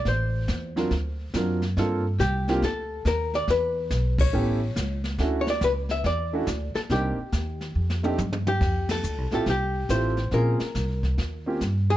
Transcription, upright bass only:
X:1
M:4/4
L:1/8
Q:"Swing" 1/4=140
K:Dphr
V:1 name="Upright bass" clef=bass
A,,,2 =E,,2 D,,2 ^F,,2 | G,,2 C,,2 D,,2 E,,2 | =E,,2 =B,,,2 A,,,2 ^C,,2 | D,,2 ^C,,2 =E,,2 D,, z |
C,, z E,,2 F,,2 G,,2 | [K:F] F,,2 (3D,, C,, A,,, C,,2 A,,,2 | B,,, z C,,2 _E,,2 G,,2 |]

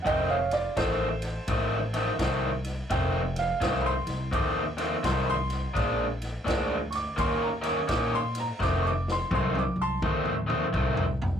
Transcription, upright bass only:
X:1
M:4/4
L:1/8
Q:"Swing" 1/4=84
K:Fmix
V:1 name="Upright bass" clef=bass
F,,,2 A,,,2 A,,,2 C,,2 | F,,,2 C,, C,, E,,2 C,,2 | B,,,2 D,,2 E,,2 B,,2 | F,,,2 C,, C,, E,,2 C,,2 |]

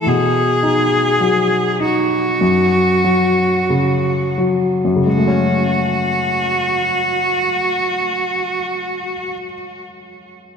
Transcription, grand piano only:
X:1
M:4/4
L:1/8
Q:1/4=44
K:F#dor
V:1 name="Grand piano" clef=bass
B,, D F, D F,, F, C, F, | [F,,C,G,A,C]8 |]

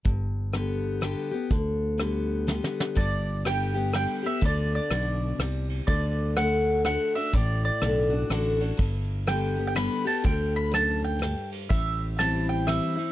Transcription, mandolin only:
X:1
M:3/4
L:1/16
Q:"Swing" 1/4=124
K:G
V:1 name="Mandolin"
z12 | z12 | d4 g4 g2 e2 | d2 d8 z2 |
d4 f4 f2 e2 | d2 d8 z2 | z4 g3 g b2 a2 | g2 b2 a2 g4 z2 |
e4 a2 g2 e4 |]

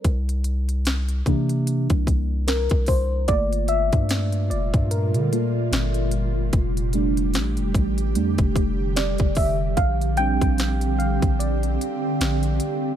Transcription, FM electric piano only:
X:1
M:4/4
L:1/8
Q:"Swing 16ths" 1/4=74
K:Gdor
V:1 name="FM electric piano"
z6 B c | d e2 d B2 z2 | z6 d e | f g2 f d2 z2 |]
V:2 name="FM electric piano"
z3 [E,B,D] z4 | [A,B,F] z4 [B,FA] z2 | z [G,A,D] z2 [G,A,D] z3 | z [G,CD] z6 |]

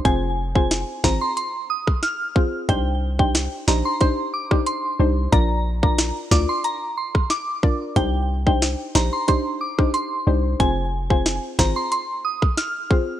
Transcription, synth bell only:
X:1
M:4/4
L:1/16
Q:1/4=91
K:Cm
V:1 name="Synth bell"
a z2 a z2 b c' c' z e' z f'3 z | g z2 g z2 b c' c' z d' z c'3 z | b z2 b z2 d' c' b z c' z d'3 z | g z2 g z2 b c' c' z d' z c'3 z |
a z2 a z2 b c' c' z e' z f'3 z |]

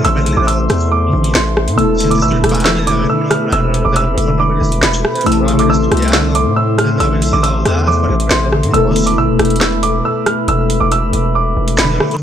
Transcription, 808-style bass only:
X:1
M:4/4
L:1/16
Q:1/4=138
K:Am
V:1 name="808-style bass" clef=bass
A,,,2 B,,, A,,,3 E,,4 A,,,2 A,,,3 A,, | E,,,4 ^G,,, E,,, E,,,6 z4 | E,,,3 E,,,2 F,,, E,,,4 E,,,2 E,,,2 z2 | A,,,6 C,,4- C,, A,,4- A,, |
A,,,2 B,,, A,,,3 E,,4 A,,,2 A,,,3 A,, | E,,,4 ^G,,, E,,, E,,,6 z4 | E,,,3 E,,,2 F,,, E,,,4 E,,,2 E,,,2 z2 |]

